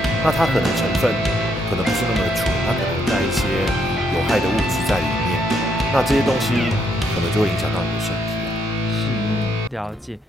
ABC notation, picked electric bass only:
X:1
M:4/4
L:1/8
Q:1/4=99
K:Am
V:1 name="Picked electric bass" clef=bass
A,,, A,,, A,,, A,,, A,,, A,,, A,,,2 | F,,, F,,, F,,, F,,, F,,, F,,, B,,,2 | A,,, A,,, A,,, A,,, A,,, A,,, A,,, A,,,- | A,,,8 |]